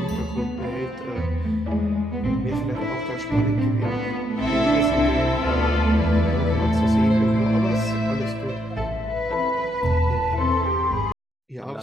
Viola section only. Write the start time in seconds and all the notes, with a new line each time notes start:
0.63 F4
1.69 E4
2.78 E4
3.85 F4
4.38 E4
4.91 E4
5.44 F4
5.98 E4
6.53 E4
9.31 E4
10.38 E4